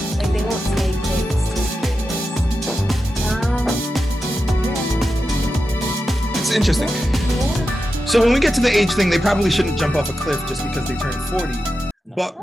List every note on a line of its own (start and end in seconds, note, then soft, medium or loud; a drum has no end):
0.00 1.00 E3 medium
0.00 1.01 G3 medium
0.00 1.01 A3 medium
0.00 1.01 C#4 medium
0.00 1.01 G4 medium
0.00 3.38 G4 medium
0.00 3.38 C#5 medium
0.00 3.38 A5 medium
0.11 kick medium
0.11 closed hi-hat soft
0.11 maracas medium
0.24 0.34 E2 medium
0.24 0.49 F#4 medium
0.24 kick loud
0.24 closed hi-hat medium
0.24 maracas soft
0.39 closed hi-hat medium
0.39 high conga medium
0.50 0.86 G4 loud
0.50 open hi-hat loud
0.50 low conga medium
0.50 maracas medium
0.65 0.98 G1 medium
0.65 closed hi-hat medium
0.65 maracas soft
0.77 kick loud
0.77 snare loud
0.77 closed hi-hat medium
0.77 high conga medium
0.77 maracas soft
0.86 1.05 F#4 loud
0.93 closed hi-hat soft
1.02 1.23 E1 medium
1.02 2.06 E3 medium
1.02 2.07 G3 medium
1.02 2.07 A3 medium
1.02 2.07 C#4 medium
1.02 2.07 G4 medium
1.02 1.56 A4 loud
1.02 open hi-hat loud
1.02 maracas medium
1.17 closed hi-hat medium
1.17 high conga medium
1.17 maracas soft
1.29 1.49 A1 loud
1.29 kick loud
1.29 closed hi-hat medium
1.29 maracas soft
1.46 closed hi-hat medium
1.56 1.67 A1 medium
1.56 open hi-hat loud
1.56 high conga medium
1.56 maracas medium
1.71 closed hi-hat medium
1.71 maracas soft
1.83 kick loud
1.83 snare medium
1.83 closed hi-hat medium
1.83 maracas soft
1.98 closed hi-hat medium
1.98 high conga medium
2.09 3.13 E3 medium
2.09 3.13 G3 medium
2.09 3.13 A3 medium
2.09 3.13 C#4 medium
2.09 3.14 G4 medium
2.09 open hi-hat loud
2.09 low conga medium
2.09 maracas medium
2.24 closed hi-hat medium
2.24 maracas soft
2.36 2.46 E2 medium
2.36 kick loud
2.36 closed hi-hat medium
2.36 maracas soft
2.51 closed hi-hat medium
2.51 high conga medium
2.62 open hi-hat medium
2.62 maracas medium
2.77 3.10 G1 medium
2.77 closed hi-hat medium
2.77 maracas soft
2.89 kick loud
2.89 snare loud
2.89 closed hi-hat medium
2.89 high conga medium
2.89 maracas soft
3.05 closed hi-hat medium
3.15 3.35 E1 medium
3.15 4.19 D3 medium
3.15 4.19 F#3 medium
3.15 4.19 A3 medium
3.15 4.20 B3 medium
3.15 4.20 F#4 medium
3.15 open hi-hat loud
3.15 maracas medium
3.30 closed hi-hat medium
3.30 high conga medium
3.30 maracas soft
3.42 3.61 B1 loud
3.42 7.63 A4 medium
3.42 7.63 D5 medium
3.42 7.63 B5 medium
3.42 kick loud
3.42 closed hi-hat medium
3.42 maracas soft
3.58 closed hi-hat soft
3.68 3.79 B1 medium
3.68 4.18 D4 loud
3.68 open hi-hat loud
3.68 high conga medium
3.68 maracas medium
3.84 closed hi-hat medium
3.84 maracas soft
3.95 kick loud
3.95 snare loud
3.95 closed hi-hat medium
3.95 maracas soft
4.09 closed hi-hat medium
4.09 high conga medium
4.21 5.25 D3 medium
4.21 5.25 F#3 medium
4.21 5.25 A3 medium
4.21 5.26 B3 medium
4.21 5.26 F#4 loud
4.21 open hi-hat loud
4.21 low conga medium
4.21 maracas medium
4.37 kick medium
4.37 closed hi-hat medium
4.37 maracas soft
4.48 4.59 F#1 medium
4.48 4.76 F#4 loud
4.48 kick loud
4.48 closed hi-hat medium
4.48 maracas soft
4.64 closed hi-hat medium
4.64 high conga medium
4.75 5.30 E4 loud
4.75 open hi-hat medium
4.75 low conga loud
4.75 maracas loud
4.90 5.22 A1 medium
4.90 closed hi-hat medium
4.90 maracas medium
5.01 kick loud
5.01 snare loud
5.01 closed hi-hat medium
5.01 high conga medium
5.01 maracas soft
5.16 closed hi-hat soft
5.27 5.47 F#1 medium
5.27 6.31 D3 medium
5.27 6.31 F#3 medium
5.27 6.32 A3 medium
5.27 6.32 B3 medium
5.27 5.38 D4 medium
5.27 6.32 F#4 medium
5.27 open hi-hat loud
5.27 maracas medium
5.36 5.45 C#4 medium
5.43 5.81 D4 medium
5.43 closed hi-hat medium
5.43 high conga medium
5.43 maracas soft
5.54 5.74 B1 loud
5.54 kick loud
5.54 closed hi-hat medium
5.54 maracas soft
5.69 closed hi-hat medium
5.81 5.91 B1 medium
5.81 open hi-hat loud
5.81 high conga medium
5.81 maracas medium
5.96 closed hi-hat medium
5.96 maracas medium
6.08 kick loud
6.08 snare loud
6.08 closed hi-hat medium
6.08 maracas soft
6.23 closed hi-hat medium
6.23 high conga medium
6.34 6.85 D3 medium
6.34 6.85 F#3 medium
6.34 6.85 A3 medium
6.34 6.85 B3 medium
6.34 6.86 F#4 loud
6.34 snare medium
6.34 open hi-hat loud
6.34 low conga medium
6.34 maracas loud
6.49 closed hi-hat medium
6.49 maracas medium
6.61 6.71 F#1 medium
6.61 kick loud
6.61 closed hi-hat medium
6.61 maracas soft
6.76 closed hi-hat medium
6.76 high conga medium
6.87 7.25 D3 medium
6.87 7.25 F#3 medium
6.87 7.25 A3 medium
6.87 7.25 B3 medium
6.87 7.26 B4 medium
6.87 open hi-hat medium
6.87 maracas medium
7.02 7.35 A1 medium
7.02 kick medium
7.02 closed hi-hat medium
7.02 maracas medium
7.14 kick loud
7.14 snare loud
7.14 closed hi-hat medium
7.14 high tom medium
7.14 high conga medium
7.14 maracas soft
7.29 7.49 D3 medium
7.29 7.50 F#3 medium
7.29 7.50 A3 medium
7.29 7.50 B3 medium
7.29 7.50 F#4 medium
7.29 snare medium
7.29 closed hi-hat medium
7.40 7.51 A1 loud
7.40 open hi-hat loud
7.40 low conga medium
7.40 maracas medium
7.55 7.63 F#1 medium
7.55 7.66 D3 medium
7.55 7.66 F#3 medium
7.55 7.66 A3 medium
7.55 7.66 B3 medium
7.55 7.66 F#4 medium
7.55 closed hi-hat medium
7.55 mid tom medium
7.55 high conga medium
7.55 maracas medium
7.67 11.91 E1 medium
7.67 11.91 G3 medium
7.67 7.88 F#4 loud
7.67 7.88 G4 medium
7.67 7.88 D5 loud
7.67 11.88 F#5 medium
7.67 11.91 E6 medium
7.67 closed hi-hat medium
7.67 crash medium
7.67 impact medium
7.82 closed hi-hat soft
7.93 8.43 D4 loud
7.93 closed hi-hat medium
8.08 8.41 F#4 medium
8.08 8.41 G4 medium
8.08 8.41 D5 medium
8.08 closed hi-hat medium
8.21 closed hi-hat medium
8.35 closed hi-hat soft
8.46 9.50 E3 medium
8.46 9.50 G3 medium
8.46 9.50 B3 medium
8.46 9.50 D4 medium
8.46 9.51 F#5 medium
8.46 closed hi-hat medium
8.61 closed hi-hat soft
8.73 9.01 F#4 medium
8.73 muted clean electric guitar stroke medium
8.73 closed hi-hat medium
8.87 9.34 F#4 medium
8.87 9.34 G4 medium
8.87 9.34 D5 medium
8.87 closed hi-hat soft
9.00 9.52 G4 medium
9.00 closed hi-hat medium
9.15 closed hi-hat medium
9.26 closed hi-hat medium
9.41 closed hi-hat soft
9.52 10.56 E3 medium
9.52 10.56 G3 medium
9.52 10.56 B3 medium
9.52 10.56 D4 medium
9.52 10.02 A4 loud
9.52 10.57 F#5 medium
9.52 closed hi-hat medium
9.67 closed hi-hat soft
9.79 10.00 F#4 loud
9.79 10.00 G4 medium
9.79 10.00 D5 loud
9.79 closed hi-hat medium
9.94 closed hi-hat soft
10.05 closed hi-hat medium
10.20 10.53 F#4 medium
10.20 10.53 G4 medium
10.20 10.53 D5 loud
10.20 closed hi-hat soft
10.33 closed hi-hat medium
10.47 closed hi-hat medium
10.58 11.62 E3 medium
10.58 11.62 G3 medium
10.58 11.62 B3 medium
10.58 11.63 D4 medium
10.58 11.63 F#5 medium
10.58 closed hi-hat medium
10.74 closed hi-hat soft
10.85 muted clean electric guitar stroke medium
10.85 closed hi-hat medium
11.00 11.46 F#4 medium
11.00 11.46 G4 medium
11.00 11.38 D5 medium
11.00 closed hi-hat medium
11.12 closed hi-hat medium
11.27 closed hi-hat medium
11.39 11.63 G5 medium
11.39 closed hi-hat medium
11.53 closed hi-hat soft
11.64 11.91 E3 medium
11.64 11.91 G3 medium
11.64 11.91 B3 medium
11.64 11.91 D4 medium
11.64 11.90 E5 medium
11.64 closed hi-hat medium
11.80 closed hi-hat soft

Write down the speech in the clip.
Like they won't take things too serious. Um mm, yeah, I think so. It's interesting. Yeah. So when we get to the age thing, they probably shouldn't jump off a cliff just because they turn 40. But